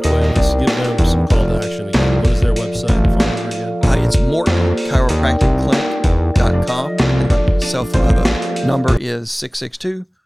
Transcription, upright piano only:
0, 0, Header, 1, 2, 480
1, 0, Start_track
1, 0, Tempo, 631579
1, 993, Time_signature, 4, 2, 24, 8
1, 6819, End_track
2, 0, Start_track
2, 0, Title_t, "Upright piano"
2, 0, Program_c, 0, 0
2, 31, Note_on_c, 0, 75, 79
2, 38, Note_on_c, 0, 63, 62
2, 248, Note_off_c, 0, 75, 0
2, 252, Note_off_c, 0, 63, 0
2, 279, Note_on_c, 0, 74, 78
2, 285, Note_on_c, 0, 62, 65
2, 492, Note_off_c, 0, 74, 0
2, 496, Note_off_c, 0, 62, 0
2, 4968, Note_on_c, 0, 74, 74
2, 4973, Note_on_c, 0, 62, 57
2, 5064, Note_off_c, 0, 74, 0
2, 5067, Note_off_c, 0, 62, 0
2, 5074, Note_on_c, 0, 75, 86
2, 5080, Note_on_c, 0, 63, 63
2, 5290, Note_off_c, 0, 75, 0
2, 5293, Note_off_c, 0, 63, 0
2, 5551, Note_on_c, 0, 74, 87
2, 5557, Note_on_c, 0, 62, 70
2, 5670, Note_off_c, 0, 74, 0
2, 5674, Note_off_c, 0, 62, 0
2, 5790, Note_on_c, 0, 74, 80
2, 5796, Note_on_c, 0, 62, 61
2, 6007, Note_off_c, 0, 74, 0
2, 6011, Note_off_c, 0, 62, 0
2, 6031, Note_on_c, 0, 72, 77
2, 6037, Note_on_c, 0, 60, 63
2, 6248, Note_off_c, 0, 72, 0
2, 6251, Note_off_c, 0, 60, 0
2, 6819, End_track
0, 0, End_of_file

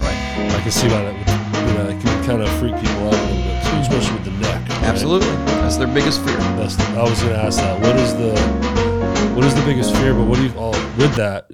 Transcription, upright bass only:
0, 0, Header, 1, 2, 480
1, 0, Start_track
1, 0, Key_signature, -6, "minor"
1, 0, Tempo, 393701
1, 109, Time_signature, 4, 2, 24, 8
1, 13620, End_track
2, 0, Start_track
2, 0, Title_t, "Upright bass"
2, 0, Program_c, 0, 32
2, 106, Note_on_c, 0, 37, 67
2, 573, Note_off_c, 0, 37, 0
2, 593, Note_on_c, 0, 41, 82
2, 1056, Note_off_c, 0, 41, 0
2, 1068, Note_on_c, 0, 39, 75
2, 1533, Note_off_c, 0, 39, 0
2, 1544, Note_on_c, 0, 44, 75
2, 2011, Note_off_c, 0, 44, 0
2, 2023, Note_on_c, 0, 42, 76
2, 2490, Note_off_c, 0, 42, 0
2, 2508, Note_on_c, 0, 40, 81
2, 2673, Note_off_c, 0, 40, 0
2, 2673, Note_on_c, 0, 39, 48
2, 2822, Note_off_c, 0, 39, 0
2, 2830, Note_on_c, 0, 37, 49
2, 2977, Note_off_c, 0, 37, 0
2, 2987, Note_on_c, 0, 39, 82
2, 3452, Note_off_c, 0, 39, 0
2, 3469, Note_on_c, 0, 37, 68
2, 3933, Note_off_c, 0, 37, 0
2, 3941, Note_on_c, 0, 35, 74
2, 4409, Note_off_c, 0, 35, 0
2, 4431, Note_on_c, 0, 33, 84
2, 4894, Note_off_c, 0, 33, 0
2, 4908, Note_on_c, 0, 34, 80
2, 5372, Note_off_c, 0, 34, 0
2, 5389, Note_on_c, 0, 35, 76
2, 5853, Note_off_c, 0, 35, 0
2, 5865, Note_on_c, 0, 39, 73
2, 6331, Note_off_c, 0, 39, 0
2, 6345, Note_on_c, 0, 38, 80
2, 6811, Note_off_c, 0, 38, 0
2, 6824, Note_on_c, 0, 39, 88
2, 7291, Note_off_c, 0, 39, 0
2, 7303, Note_on_c, 0, 41, 78
2, 7770, Note_off_c, 0, 41, 0
2, 7784, Note_on_c, 0, 42, 74
2, 8251, Note_off_c, 0, 42, 0
2, 8261, Note_on_c, 0, 44, 80
2, 8729, Note_off_c, 0, 44, 0
2, 8741, Note_on_c, 0, 42, 76
2, 9209, Note_off_c, 0, 42, 0
2, 9223, Note_on_c, 0, 41, 68
2, 9691, Note_off_c, 0, 41, 0
2, 9704, Note_on_c, 0, 39, 83
2, 10171, Note_off_c, 0, 39, 0
2, 10186, Note_on_c, 0, 37, 84
2, 10652, Note_off_c, 0, 37, 0
2, 10665, Note_on_c, 0, 30, 85
2, 11132, Note_off_c, 0, 30, 0
2, 11151, Note_on_c, 0, 32, 76
2, 11615, Note_off_c, 0, 32, 0
2, 11630, Note_on_c, 0, 34, 79
2, 11789, Note_off_c, 0, 34, 0
2, 11789, Note_on_c, 0, 32, 62
2, 11948, Note_off_c, 0, 32, 0
2, 11955, Note_on_c, 0, 29, 66
2, 12100, Note_off_c, 0, 29, 0
2, 12109, Note_on_c, 0, 32, 95
2, 12574, Note_off_c, 0, 32, 0
2, 12595, Note_on_c, 0, 39, 86
2, 13057, Note_off_c, 0, 39, 0
2, 13077, Note_on_c, 0, 37, 89
2, 13538, Note_off_c, 0, 37, 0
2, 13549, Note_on_c, 0, 35, 78
2, 13620, Note_off_c, 0, 35, 0
2, 13620, End_track
0, 0, End_of_file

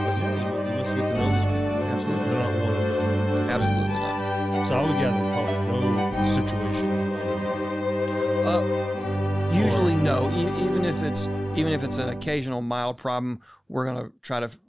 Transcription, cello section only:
0, 0, Header, 1, 2, 480
1, 0, Start_track
1, 0, Key_signature, 1, "major"
1, 0, Tempo, 610998
1, 896, Time_signature, 4, 2, 24, 8
1, 3293, Tempo, 633580
1, 4253, Tempo, 664452
1, 5213, Tempo, 722022
1, 6173, Tempo, 767263
1, 9763, End_track
2, 0, Start_track
2, 0, Title_t, "Cello section"
2, 0, Program_c, 0, 48
2, 0, Note_on_c, 0, 43, 51
2, 360, Note_off_c, 0, 43, 0
2, 417, Note_on_c, 0, 43, 56
2, 841, Note_off_c, 0, 43, 0
2, 897, Note_on_c, 0, 43, 57
2, 1320, Note_off_c, 0, 43, 0
2, 1368, Note_on_c, 0, 43, 47
2, 1794, Note_off_c, 0, 43, 0
2, 1858, Note_on_c, 0, 43, 52
2, 2277, Note_off_c, 0, 43, 0
2, 2333, Note_on_c, 0, 43, 60
2, 2753, Note_off_c, 0, 43, 0
2, 2809, Note_on_c, 0, 43, 56
2, 3234, Note_off_c, 0, 43, 0
2, 3294, Note_on_c, 0, 43, 52
2, 3712, Note_off_c, 0, 43, 0
2, 3772, Note_on_c, 0, 43, 56
2, 4196, Note_off_c, 0, 43, 0
2, 4257, Note_on_c, 0, 43, 58
2, 4676, Note_off_c, 0, 43, 0
2, 4740, Note_on_c, 0, 43, 54
2, 5159, Note_off_c, 0, 43, 0
2, 5218, Note_on_c, 0, 43, 51
2, 5623, Note_off_c, 0, 43, 0
2, 5677, Note_on_c, 0, 43, 47
2, 6112, Note_off_c, 0, 43, 0
2, 6173, Note_on_c, 0, 43, 43
2, 6611, Note_off_c, 0, 43, 0
2, 6666, Note_on_c, 0, 43, 41
2, 8557, Note_off_c, 0, 43, 0
2, 9763, End_track
0, 0, End_of_file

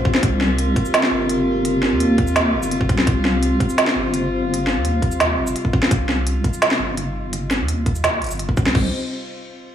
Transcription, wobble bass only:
0, 0, Header, 1, 2, 480
1, 0, Start_track
1, 0, Key_signature, -3, "minor"
1, 0, Tempo, 355030
1, 311, Time_signature, 4, 2, 24, 8
1, 13171, End_track
2, 0, Start_track
2, 0, Title_t, "Wobble bass"
2, 0, Program_c, 0, 39
2, 309, Note_on_c, 0, 36, 100
2, 1015, Note_off_c, 0, 36, 0
2, 1511, Note_on_c, 0, 31, 97
2, 2594, Note_on_c, 0, 39, 92
2, 2614, Note_off_c, 0, 31, 0
2, 3432, Note_on_c, 0, 31, 97
2, 3452, Note_off_c, 0, 39, 0
2, 3912, Note_on_c, 0, 36, 88
2, 3932, Note_off_c, 0, 31, 0
2, 4133, Note_off_c, 0, 36, 0
2, 4150, Note_on_c, 0, 36, 97
2, 4856, Note_off_c, 0, 36, 0
2, 5355, Note_on_c, 0, 31, 101
2, 6436, Note_on_c, 0, 39, 94
2, 6457, Note_off_c, 0, 31, 0
2, 7272, Note_on_c, 0, 31, 99
2, 7292, Note_off_c, 0, 39, 0
2, 7493, Note_off_c, 0, 31, 0
2, 7992, Note_on_c, 0, 36, 99
2, 8697, Note_off_c, 0, 36, 0
2, 9190, Note_on_c, 0, 31, 102
2, 10277, Note_on_c, 0, 39, 96
2, 10297, Note_off_c, 0, 31, 0
2, 11109, Note_on_c, 0, 31, 102
2, 11129, Note_off_c, 0, 39, 0
2, 11590, Note_on_c, 0, 36, 88
2, 11610, Note_off_c, 0, 31, 0
2, 11812, Note_off_c, 0, 36, 0
2, 11830, Note_on_c, 0, 36, 95
2, 12054, Note_off_c, 0, 36, 0
2, 13171, End_track
0, 0, End_of_file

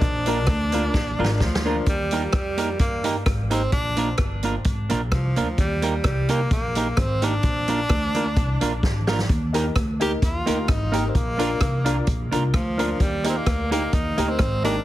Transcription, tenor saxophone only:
0, 0, Header, 1, 2, 480
1, 0, Start_track
1, 0, Key_signature, -3, "major"
1, 0, Tempo, 464037
1, 17, Time_signature, 4, 2, 24, 8
1, 15353, End_track
2, 0, Start_track
2, 0, Title_t, "Tenor saxophone"
2, 0, Program_c, 0, 66
2, 0, Note_on_c, 0, 62, 108
2, 1460, Note_off_c, 0, 62, 0
2, 1481, Note_on_c, 0, 53, 80
2, 1915, Note_off_c, 0, 53, 0
2, 1956, Note_on_c, 0, 55, 104
2, 2392, Note_off_c, 0, 55, 0
2, 2423, Note_on_c, 0, 55, 98
2, 2865, Note_off_c, 0, 55, 0
2, 2902, Note_on_c, 0, 58, 86
2, 3345, Note_off_c, 0, 58, 0
2, 3633, Note_on_c, 0, 60, 90
2, 3840, Note_off_c, 0, 60, 0
2, 3858, Note_on_c, 0, 62, 110
2, 4302, Note_off_c, 0, 62, 0
2, 5303, Note_on_c, 0, 53, 75
2, 5745, Note_off_c, 0, 53, 0
2, 5791, Note_on_c, 0, 55, 93
2, 6229, Note_off_c, 0, 55, 0
2, 6267, Note_on_c, 0, 55, 90
2, 6531, Note_on_c, 0, 58, 87
2, 6547, Note_off_c, 0, 55, 0
2, 6744, Note_off_c, 0, 58, 0
2, 6752, Note_on_c, 0, 58, 89
2, 7235, Note_on_c, 0, 60, 99
2, 7250, Note_off_c, 0, 58, 0
2, 7492, Note_on_c, 0, 62, 113
2, 7508, Note_off_c, 0, 60, 0
2, 9400, Note_off_c, 0, 62, 0
2, 10364, Note_on_c, 0, 67, 102
2, 10462, Note_off_c, 0, 67, 0
2, 10595, Note_on_c, 0, 65, 88
2, 11072, Note_on_c, 0, 63, 88
2, 11087, Note_off_c, 0, 65, 0
2, 11473, Note_on_c, 0, 60, 58
2, 11489, Note_off_c, 0, 63, 0
2, 11547, Note_on_c, 0, 58, 96
2, 11562, Note_off_c, 0, 60, 0
2, 12499, Note_off_c, 0, 58, 0
2, 12984, Note_on_c, 0, 53, 89
2, 13466, Note_on_c, 0, 55, 95
2, 13482, Note_off_c, 0, 53, 0
2, 13741, Note_off_c, 0, 55, 0
2, 13747, Note_on_c, 0, 60, 81
2, 13829, Note_on_c, 0, 58, 92
2, 13845, Note_off_c, 0, 60, 0
2, 14190, Note_off_c, 0, 58, 0
2, 14196, Note_on_c, 0, 58, 100
2, 14415, Note_on_c, 0, 63, 91
2, 14431, Note_off_c, 0, 58, 0
2, 14778, Note_on_c, 0, 60, 107
2, 14793, Note_off_c, 0, 63, 0
2, 15146, Note_off_c, 0, 60, 0
2, 15153, Note_on_c, 0, 62, 103
2, 15353, Note_off_c, 0, 62, 0
2, 15353, End_track
0, 0, End_of_file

